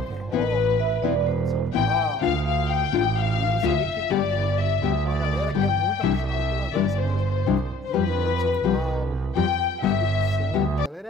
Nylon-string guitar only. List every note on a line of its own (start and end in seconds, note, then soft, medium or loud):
0.32 0.42 E3 medium
0.32 0.42 B3 medium
0.32 0.42 C4 medium
0.32 0.42 E4 medium
1.03 1.13 E3 medium
1.03 1.13 B3 medium
1.03 1.13 C4 medium
1.03 1.13 E4 medium
1.73 1.83 E3 medium
1.73 1.84 B3 medium
1.73 1.83 C4 medium
1.73 1.84 E4 medium
2.21 2.31 D3 medium
2.21 2.31 A3 medium
2.21 2.31 D4 medium
2.21 2.31 F4 medium
2.92 3.02 D3 medium
2.92 3.02 A3 medium
2.92 3.02 D4 medium
2.92 3.02 F4 medium
3.62 3.72 D3 medium
3.62 3.72 A3 medium
3.62 3.72 D4 medium
3.62 3.73 F4 medium
4.10 4.19 D3 medium
4.10 4.20 G3 medium
4.10 4.20 B3 medium
4.10 4.20 G4 medium
4.82 4.91 D3 medium
4.82 4.92 G3 medium
4.82 4.92 B3 medium
4.82 4.92 G4 medium
5.54 5.64 D3 medium
5.54 5.64 G3 medium
5.54 5.64 B3 medium
5.54 5.64 G4 medium
6.03 6.12 C3 medium
6.03 6.12 E3 medium
6.03 6.12 G3 medium
6.03 6.12 D4 medium
6.03 6.13 E4 medium
6.75 6.84 C3 medium
6.75 6.85 E3 medium
6.75 6.85 G3 medium
6.75 6.85 D4 medium
6.75 6.85 E4 medium
7.46 7.55 C3 medium
7.46 7.56 E3 medium
7.46 7.56 G3 medium
7.46 7.56 D4 medium
7.46 7.56 E4 medium
7.93 8.02 F3 medium
7.93 8.03 G3 medium
7.93 8.03 C4 medium
7.93 8.03 G4 medium
8.64 8.73 F3 medium
8.64 8.73 G3 medium
8.64 8.73 C4 medium
8.64 8.74 G4 medium
9.35 9.44 F3 medium
9.35 9.45 G3 medium
9.35 9.45 C4 medium
9.35 9.45 G4 medium
9.82 9.91 D3 medium
9.82 9.92 G3 medium
9.82 9.92 B3 medium
9.82 9.92 G4 medium
10.54 10.63 D3 medium
10.54 10.63 G3 medium
10.54 10.63 B3 medium
10.54 10.63 G4 medium